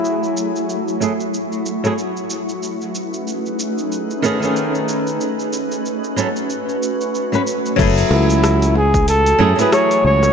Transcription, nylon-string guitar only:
X:1
M:4/4
L:1/16
Q:"Swing 16ths" 1/4=93
K:F#dor
V:1 name="Nylon-string guitar"
[F,A,EG]6 [F,A,EG] z4 [F,A,EG] z4 | z8 z2 [D,A,B,CG] [D,A,B,CG]4- [D,A,B,CG] | z6 [F,B,CA] z6 [F,B,CB] z2 | [F,A,EG]6 z4 [F,A,EG] [F,A,EG]4- [F,A,EG] |]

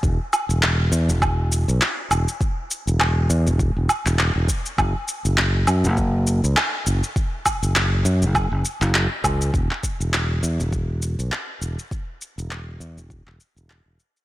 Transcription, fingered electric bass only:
X:1
M:4/4
L:1/16
Q:"Swing 16ths" 1/4=101
K:F#dor
V:1 name="Fingered electric bass" clef=bass
E,,, z2 E,,,3 E,, E,,,4 B,,, z2 E,,, z | z3 E,,,3 E,, E,,,2 E,,, z E,,,2 E,,, z2 | F,,, z2 F,,,3 F,, F,,,4 C,, z2 F,,, z | z3 F,,,3 F,, F,,,2 F,,, z F,,,2 z C,,2 |
E,,, z2 E,,,3 E,, E,,,4 B,,, z2 E,,, z | z3 E,,,3 E,, E,,,2 E,,, z E,,,2 E,,, z2 |]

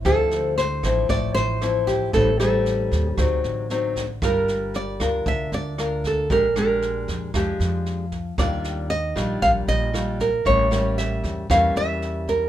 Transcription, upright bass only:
X:1
M:4/4
L:1/8
Q:1/4=115
K:Dm
V:1 name="Upright bass" clef=bass
D,,3 A,,, A,,, A,,,3 | A,,,3 _E,, D,, A,,,3 | G,,,3 D,, D,, D,,3 | B,,,3 F,, F,, F,,3 |
_E,,3 B,,, B,,, B,,,3 | A,,,3 E,, E,, E,,3 |]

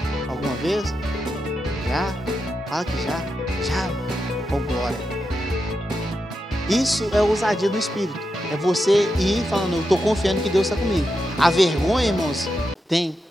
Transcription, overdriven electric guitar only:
X:1
M:9/8
L:1/8
Q:3/8=99
K:Emix
V:1 name="Overdriven electric guitar"
[D,F,A,D] z [D,F,A,D] z2 [D,F,A,D] z2 [D,F,A,D] | [B,,F,B,D] z [B,,F,B,D] z2 [B,,F,B,D] z2 [B,,F,B,D] | [B,,F,B,D] z [B,,F,B,D] z2 [B,,F,B,D] z2 [B,,F,B,D] | [E,A,CE] z [E,A,CE] z2 [E,A,CE] z2 [E,A,CE] |
[E,A,CE] z [E,A,CE] z2 [E,A,CE] z2 [E,A,CE] | [E,B,DG] [B,DG] [E,B,DG] [B,DG]3 [E,B,DG] [B,DG] [E,B,DG] | [E,B,DG] [B,DG] [E,B,DG] [B,DG]3 [E,B,DG] [B,DG] [E,B,DG] |]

